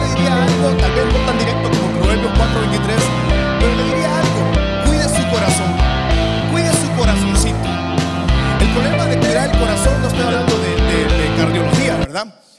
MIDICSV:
0, 0, Header, 1, 6, 480
1, 0, Start_track
1, 0, Key_signature, 0, "minor"
1, 0, Tempo, 623701
1, 855, Time_signature, 4, 2, 24, 8
1, 9278, End_track
2, 0, Start_track
2, 0, Title_t, "Clean electric guitar"
2, 0, Program_c, 0, 27
2, 0, Note_on_c, 0, 72, 88
2, 275, Note_off_c, 0, 72, 0
2, 280, Note_on_c, 0, 71, 66
2, 391, Note_off_c, 0, 71, 0
2, 397, Note_on_c, 0, 69, 62
2, 737, Note_off_c, 0, 69, 0
2, 746, Note_on_c, 0, 69, 72
2, 864, Note_off_c, 0, 69, 0
2, 896, Note_on_c, 0, 72, 84
2, 2307, Note_off_c, 0, 72, 0
2, 2316, Note_on_c, 0, 72, 61
2, 2545, Note_off_c, 0, 72, 0
2, 2548, Note_on_c, 0, 74, 84
2, 2765, Note_off_c, 0, 74, 0
2, 2778, Note_on_c, 0, 72, 82
2, 3010, Note_off_c, 0, 72, 0
2, 3020, Note_on_c, 0, 72, 69
2, 3467, Note_off_c, 0, 72, 0
2, 3511, Note_on_c, 0, 74, 85
2, 3964, Note_off_c, 0, 74, 0
2, 3967, Note_on_c, 0, 76, 81
2, 4194, Note_off_c, 0, 76, 0
2, 4216, Note_on_c, 0, 78, 84
2, 4685, Note_off_c, 0, 78, 0
2, 4688, Note_on_c, 0, 76, 82
2, 5381, Note_off_c, 0, 76, 0
2, 6874, Note_on_c, 0, 74, 82
2, 7088, Note_off_c, 0, 74, 0
2, 7111, Note_on_c, 0, 76, 93
2, 7578, Note_on_c, 0, 72, 89
2, 7597, Note_off_c, 0, 76, 0
2, 7941, Note_off_c, 0, 72, 0
2, 7944, Note_on_c, 0, 71, 78
2, 8058, Note_off_c, 0, 71, 0
2, 8061, Note_on_c, 0, 69, 70
2, 8412, Note_off_c, 0, 69, 0
2, 8422, Note_on_c, 0, 69, 74
2, 8542, Note_off_c, 0, 69, 0
2, 8551, Note_on_c, 0, 72, 78
2, 9278, Note_off_c, 0, 72, 0
2, 9278, End_track
3, 0, Start_track
3, 0, Title_t, "Overdriven electric guitar"
3, 0, Program_c, 1, 29
3, 0, Note_on_c, 1, 45, 78
3, 0, Note_on_c, 1, 52, 82
3, 0, Note_on_c, 1, 57, 85
3, 0, Note_on_c, 1, 60, 83
3, 0, Note_on_c, 1, 64, 89
3, 599, Note_off_c, 1, 64, 0
3, 602, Note_on_c, 1, 64, 72
3, 605, Note_off_c, 1, 60, 0
3, 608, Note_on_c, 1, 60, 67
3, 612, Note_off_c, 1, 57, 0
3, 615, Note_on_c, 1, 57, 68
3, 617, Note_off_c, 1, 52, 0
3, 620, Note_on_c, 1, 52, 72
3, 621, Note_off_c, 1, 45, 0
3, 624, Note_on_c, 1, 45, 64
3, 836, Note_off_c, 1, 45, 0
3, 839, Note_on_c, 1, 45, 75
3, 847, Note_off_c, 1, 52, 0
3, 850, Note_off_c, 1, 57, 0
3, 850, Note_on_c, 1, 52, 72
3, 853, Note_off_c, 1, 60, 0
3, 853, Note_on_c, 1, 57, 82
3, 856, Note_on_c, 1, 60, 89
3, 860, Note_off_c, 1, 64, 0
3, 863, Note_on_c, 1, 64, 82
3, 2527, Note_off_c, 1, 64, 0
3, 2530, Note_on_c, 1, 64, 76
3, 2536, Note_off_c, 1, 60, 0
3, 2539, Note_on_c, 1, 60, 70
3, 2542, Note_off_c, 1, 57, 0
3, 2545, Note_on_c, 1, 57, 63
3, 2548, Note_off_c, 1, 52, 0
3, 2551, Note_off_c, 1, 45, 0
3, 2551, Note_on_c, 1, 52, 67
3, 2554, Note_on_c, 1, 45, 62
3, 2770, Note_off_c, 1, 45, 0
3, 2773, Note_on_c, 1, 45, 76
3, 2777, Note_off_c, 1, 52, 0
3, 2780, Note_on_c, 1, 52, 75
3, 2782, Note_off_c, 1, 57, 0
3, 2783, Note_off_c, 1, 60, 0
3, 2785, Note_on_c, 1, 57, 90
3, 2786, Note_on_c, 1, 60, 82
3, 2791, Note_off_c, 1, 64, 0
3, 2794, Note_on_c, 1, 64, 86
3, 4452, Note_off_c, 1, 64, 0
3, 4455, Note_off_c, 1, 60, 0
3, 4455, Note_on_c, 1, 64, 82
3, 4458, Note_on_c, 1, 60, 70
3, 4463, Note_off_c, 1, 57, 0
3, 4466, Note_on_c, 1, 57, 65
3, 4468, Note_off_c, 1, 52, 0
3, 4471, Note_on_c, 1, 52, 65
3, 4472, Note_off_c, 1, 45, 0
3, 4475, Note_on_c, 1, 45, 61
3, 4686, Note_off_c, 1, 45, 0
3, 4689, Note_on_c, 1, 45, 82
3, 4694, Note_off_c, 1, 52, 0
3, 4697, Note_on_c, 1, 52, 77
3, 4699, Note_off_c, 1, 57, 0
3, 4702, Note_on_c, 1, 57, 83
3, 4704, Note_off_c, 1, 60, 0
3, 4707, Note_off_c, 1, 64, 0
3, 4707, Note_on_c, 1, 60, 80
3, 4710, Note_on_c, 1, 64, 79
3, 6367, Note_off_c, 1, 64, 0
3, 6370, Note_on_c, 1, 64, 74
3, 6372, Note_off_c, 1, 60, 0
3, 6375, Note_on_c, 1, 60, 76
3, 6379, Note_off_c, 1, 57, 0
3, 6380, Note_off_c, 1, 52, 0
3, 6382, Note_on_c, 1, 57, 63
3, 6383, Note_on_c, 1, 52, 66
3, 6387, Note_off_c, 1, 45, 0
3, 6390, Note_on_c, 1, 45, 55
3, 6604, Note_off_c, 1, 45, 0
3, 6608, Note_off_c, 1, 52, 0
3, 6608, Note_on_c, 1, 45, 86
3, 6611, Note_on_c, 1, 52, 86
3, 6615, Note_off_c, 1, 57, 0
3, 6618, Note_off_c, 1, 60, 0
3, 6618, Note_on_c, 1, 57, 86
3, 6621, Note_on_c, 1, 60, 85
3, 6622, Note_off_c, 1, 64, 0
3, 6625, Note_on_c, 1, 64, 91
3, 8277, Note_off_c, 1, 45, 0
3, 8278, Note_off_c, 1, 64, 0
3, 8279, Note_off_c, 1, 52, 0
3, 8282, Note_off_c, 1, 57, 0
3, 8283, Note_off_c, 1, 60, 0
3, 8287, Note_on_c, 1, 64, 77
3, 8295, Note_on_c, 1, 60, 73
3, 8305, Note_on_c, 1, 57, 66
3, 8309, Note_on_c, 1, 52, 62
3, 8311, Note_on_c, 1, 45, 57
3, 8516, Note_off_c, 1, 64, 0
3, 8521, Note_off_c, 1, 45, 0
3, 8521, Note_off_c, 1, 60, 0
3, 8525, Note_off_c, 1, 52, 0
3, 8525, Note_off_c, 1, 57, 0
3, 8530, Note_on_c, 1, 45, 83
3, 8535, Note_on_c, 1, 52, 89
3, 8540, Note_on_c, 1, 57, 86
3, 8546, Note_on_c, 1, 60, 86
3, 8551, Note_on_c, 1, 64, 87
3, 9278, Note_off_c, 1, 45, 0
3, 9278, Note_off_c, 1, 52, 0
3, 9278, Note_off_c, 1, 57, 0
3, 9278, Note_off_c, 1, 60, 0
3, 9278, Note_off_c, 1, 64, 0
3, 9278, End_track
4, 0, Start_track
4, 0, Title_t, "Overdriven electric guitar"
4, 0, Program_c, 2, 29
4, 0, Note_on_c, 2, 45, 60
4, 87, Note_off_c, 2, 45, 0
4, 132, Note_on_c, 2, 53, 88
4, 606, Note_off_c, 2, 53, 0
4, 612, Note_on_c, 2, 48, 93
4, 845, Note_off_c, 2, 48, 0
4, 848, Note_on_c, 2, 45, 97
4, 1082, Note_off_c, 2, 45, 0
4, 1091, Note_on_c, 2, 45, 57
4, 1285, Note_off_c, 2, 45, 0
4, 1329, Note_on_c, 2, 45, 58
4, 1524, Note_off_c, 2, 45, 0
4, 1570, Note_on_c, 2, 55, 81
4, 1805, Note_off_c, 2, 55, 0
4, 1811, Note_on_c, 2, 48, 87
4, 2284, Note_off_c, 2, 48, 0
4, 2287, Note_on_c, 2, 47, 84
4, 2524, Note_off_c, 2, 47, 0
4, 2540, Note_on_c, 2, 48, 88
4, 2770, Note_off_c, 2, 48, 0
4, 2774, Note_on_c, 2, 45, 95
4, 3004, Note_off_c, 2, 45, 0
4, 3014, Note_on_c, 2, 45, 56
4, 3206, Note_off_c, 2, 45, 0
4, 3253, Note_on_c, 2, 45, 65
4, 3446, Note_off_c, 2, 45, 0
4, 3496, Note_on_c, 2, 55, 82
4, 3728, Note_off_c, 2, 55, 0
4, 3729, Note_on_c, 2, 45, 54
4, 3924, Note_off_c, 2, 45, 0
4, 3967, Note_on_c, 2, 53, 85
4, 4443, Note_off_c, 2, 53, 0
4, 4446, Note_on_c, 2, 48, 91
4, 4684, Note_off_c, 2, 48, 0
4, 4690, Note_on_c, 2, 45, 102
4, 4926, Note_off_c, 2, 45, 0
4, 4938, Note_on_c, 2, 45, 62
4, 5129, Note_off_c, 2, 45, 0
4, 5172, Note_on_c, 2, 45, 65
4, 5365, Note_off_c, 2, 45, 0
4, 5418, Note_on_c, 2, 55, 78
4, 5649, Note_off_c, 2, 55, 0
4, 5656, Note_on_c, 2, 45, 63
4, 5848, Note_off_c, 2, 45, 0
4, 5898, Note_on_c, 2, 53, 90
4, 6369, Note_off_c, 2, 53, 0
4, 6379, Note_on_c, 2, 48, 87
4, 6610, Note_off_c, 2, 48, 0
4, 6616, Note_on_c, 2, 45, 99
4, 6848, Note_off_c, 2, 45, 0
4, 6859, Note_on_c, 2, 45, 61
4, 7049, Note_off_c, 2, 45, 0
4, 7101, Note_on_c, 2, 45, 71
4, 7290, Note_off_c, 2, 45, 0
4, 7343, Note_on_c, 2, 55, 94
4, 7572, Note_off_c, 2, 55, 0
4, 7575, Note_on_c, 2, 45, 56
4, 7767, Note_off_c, 2, 45, 0
4, 7813, Note_on_c, 2, 53, 92
4, 8284, Note_off_c, 2, 53, 0
4, 8287, Note_on_c, 2, 48, 94
4, 8524, Note_off_c, 2, 48, 0
4, 8531, Note_on_c, 2, 45, 103
4, 8751, Note_off_c, 2, 45, 0
4, 8760, Note_on_c, 2, 45, 65
4, 8959, Note_off_c, 2, 45, 0
4, 9010, Note_on_c, 2, 45, 61
4, 9204, Note_off_c, 2, 45, 0
4, 9278, End_track
5, 0, Start_track
5, 0, Title_t, "Picked electric bass"
5, 0, Program_c, 3, 34
5, 0, Note_on_c, 3, 33, 68
5, 118, Note_off_c, 3, 33, 0
5, 142, Note_on_c, 3, 41, 96
5, 588, Note_off_c, 3, 41, 0
5, 612, Note_on_c, 3, 36, 86
5, 837, Note_off_c, 3, 36, 0
5, 851, Note_on_c, 3, 33, 72
5, 1076, Note_off_c, 3, 33, 0
5, 1090, Note_on_c, 3, 33, 78
5, 1315, Note_off_c, 3, 33, 0
5, 1331, Note_on_c, 3, 33, 69
5, 1556, Note_off_c, 3, 33, 0
5, 1572, Note_on_c, 3, 43, 74
5, 1797, Note_off_c, 3, 43, 0
5, 1812, Note_on_c, 3, 36, 80
5, 2263, Note_off_c, 3, 36, 0
5, 2301, Note_on_c, 3, 35, 87
5, 2522, Note_off_c, 3, 35, 0
5, 2539, Note_on_c, 3, 36, 74
5, 2760, Note_off_c, 3, 36, 0
5, 2777, Note_on_c, 3, 33, 80
5, 3000, Note_off_c, 3, 33, 0
5, 3022, Note_on_c, 3, 33, 83
5, 3242, Note_off_c, 3, 33, 0
5, 3252, Note_on_c, 3, 33, 70
5, 3477, Note_off_c, 3, 33, 0
5, 3499, Note_on_c, 3, 43, 88
5, 3720, Note_off_c, 3, 43, 0
5, 3740, Note_on_c, 3, 33, 68
5, 3961, Note_off_c, 3, 33, 0
5, 3979, Note_on_c, 3, 41, 95
5, 4427, Note_off_c, 3, 41, 0
5, 4461, Note_on_c, 3, 36, 76
5, 4682, Note_off_c, 3, 36, 0
5, 4703, Note_on_c, 3, 33, 75
5, 4923, Note_off_c, 3, 33, 0
5, 4944, Note_on_c, 3, 33, 72
5, 5163, Note_off_c, 3, 33, 0
5, 5187, Note_on_c, 3, 33, 68
5, 5405, Note_off_c, 3, 33, 0
5, 5419, Note_on_c, 3, 43, 87
5, 5640, Note_off_c, 3, 43, 0
5, 5662, Note_on_c, 3, 33, 62
5, 5882, Note_off_c, 3, 33, 0
5, 5901, Note_on_c, 3, 41, 93
5, 6348, Note_off_c, 3, 41, 0
5, 6381, Note_on_c, 3, 36, 86
5, 6601, Note_off_c, 3, 36, 0
5, 6620, Note_on_c, 3, 33, 85
5, 6841, Note_off_c, 3, 33, 0
5, 6858, Note_on_c, 3, 33, 77
5, 7080, Note_off_c, 3, 33, 0
5, 7097, Note_on_c, 3, 33, 62
5, 7319, Note_off_c, 3, 33, 0
5, 7338, Note_on_c, 3, 43, 91
5, 7560, Note_off_c, 3, 43, 0
5, 7581, Note_on_c, 3, 33, 63
5, 7801, Note_off_c, 3, 33, 0
5, 7821, Note_on_c, 3, 41, 97
5, 8267, Note_off_c, 3, 41, 0
5, 8302, Note_on_c, 3, 36, 85
5, 8522, Note_off_c, 3, 36, 0
5, 8544, Note_on_c, 3, 33, 78
5, 8763, Note_off_c, 3, 33, 0
5, 8781, Note_on_c, 3, 33, 84
5, 9001, Note_off_c, 3, 33, 0
5, 9019, Note_on_c, 3, 33, 64
5, 9240, Note_off_c, 3, 33, 0
5, 9278, End_track
6, 0, Start_track
6, 0, Title_t, "Drums"
6, 368, Note_on_c, 9, 46, 49
6, 369, Note_on_c, 9, 38, 104
6, 445, Note_off_c, 9, 46, 0
6, 446, Note_off_c, 9, 38, 0
6, 611, Note_on_c, 9, 36, 88
6, 688, Note_off_c, 9, 36, 0
6, 849, Note_on_c, 9, 46, 45
6, 851, Note_on_c, 9, 36, 92
6, 926, Note_off_c, 9, 46, 0
6, 928, Note_off_c, 9, 36, 0
6, 1328, Note_on_c, 9, 46, 41
6, 1330, Note_on_c, 9, 38, 93
6, 1405, Note_off_c, 9, 46, 0
6, 1407, Note_off_c, 9, 38, 0
6, 1570, Note_on_c, 9, 36, 100
6, 1647, Note_off_c, 9, 36, 0
6, 1812, Note_on_c, 9, 36, 92
6, 1813, Note_on_c, 9, 46, 45
6, 1889, Note_off_c, 9, 36, 0
6, 1890, Note_off_c, 9, 46, 0
6, 2291, Note_on_c, 9, 46, 44
6, 2292, Note_on_c, 9, 38, 99
6, 2368, Note_off_c, 9, 46, 0
6, 2369, Note_off_c, 9, 38, 0
6, 2536, Note_on_c, 9, 36, 83
6, 2612, Note_off_c, 9, 36, 0
6, 2774, Note_on_c, 9, 46, 37
6, 2775, Note_on_c, 9, 36, 93
6, 2851, Note_off_c, 9, 46, 0
6, 2852, Note_off_c, 9, 36, 0
6, 3257, Note_on_c, 9, 46, 44
6, 3259, Note_on_c, 9, 38, 92
6, 3334, Note_off_c, 9, 46, 0
6, 3336, Note_off_c, 9, 38, 0
6, 3499, Note_on_c, 9, 36, 100
6, 3576, Note_off_c, 9, 36, 0
6, 3737, Note_on_c, 9, 46, 52
6, 3739, Note_on_c, 9, 36, 87
6, 3814, Note_off_c, 9, 46, 0
6, 3816, Note_off_c, 9, 36, 0
6, 4099, Note_on_c, 9, 38, 31
6, 4176, Note_off_c, 9, 38, 0
6, 4218, Note_on_c, 9, 46, 47
6, 4220, Note_on_c, 9, 38, 88
6, 4295, Note_off_c, 9, 46, 0
6, 4297, Note_off_c, 9, 38, 0
6, 4461, Note_on_c, 9, 36, 97
6, 4538, Note_off_c, 9, 36, 0
6, 4701, Note_on_c, 9, 36, 85
6, 4706, Note_on_c, 9, 46, 46
6, 4778, Note_off_c, 9, 36, 0
6, 4783, Note_off_c, 9, 46, 0
6, 5181, Note_on_c, 9, 46, 43
6, 5183, Note_on_c, 9, 38, 96
6, 5258, Note_off_c, 9, 46, 0
6, 5260, Note_off_c, 9, 38, 0
6, 5419, Note_on_c, 9, 36, 107
6, 5496, Note_off_c, 9, 36, 0
6, 5660, Note_on_c, 9, 36, 85
6, 5662, Note_on_c, 9, 46, 47
6, 5737, Note_off_c, 9, 36, 0
6, 5739, Note_off_c, 9, 46, 0
6, 6140, Note_on_c, 9, 46, 46
6, 6141, Note_on_c, 9, 38, 102
6, 6217, Note_off_c, 9, 46, 0
6, 6218, Note_off_c, 9, 38, 0
6, 6378, Note_on_c, 9, 36, 91
6, 6455, Note_off_c, 9, 36, 0
6, 6618, Note_on_c, 9, 36, 92
6, 6621, Note_on_c, 9, 46, 45
6, 6695, Note_off_c, 9, 36, 0
6, 6698, Note_off_c, 9, 46, 0
6, 7097, Note_on_c, 9, 46, 44
6, 7098, Note_on_c, 9, 38, 96
6, 7174, Note_off_c, 9, 46, 0
6, 7175, Note_off_c, 9, 38, 0
6, 7339, Note_on_c, 9, 36, 97
6, 7416, Note_off_c, 9, 36, 0
6, 7580, Note_on_c, 9, 36, 84
6, 7584, Note_on_c, 9, 46, 47
6, 7657, Note_off_c, 9, 36, 0
6, 7661, Note_off_c, 9, 46, 0
6, 8063, Note_on_c, 9, 46, 43
6, 8064, Note_on_c, 9, 38, 107
6, 8140, Note_off_c, 9, 46, 0
6, 8141, Note_off_c, 9, 38, 0
6, 8301, Note_on_c, 9, 36, 99
6, 8378, Note_off_c, 9, 36, 0
6, 8541, Note_on_c, 9, 36, 95
6, 8545, Note_on_c, 9, 46, 49
6, 8618, Note_off_c, 9, 36, 0
6, 8622, Note_off_c, 9, 46, 0
6, 9026, Note_on_c, 9, 46, 43
6, 9027, Note_on_c, 9, 38, 90
6, 9103, Note_off_c, 9, 46, 0
6, 9104, Note_off_c, 9, 38, 0
6, 9278, End_track
0, 0, End_of_file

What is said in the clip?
le diría algo, tal vez no tan directo como Proverbios 4:23, pero le diría algo, cuide su corazón, cuide su corazoncito. El problema de cuidar el corazón, no estoy hablando de, de- cardiología, ¿verdad?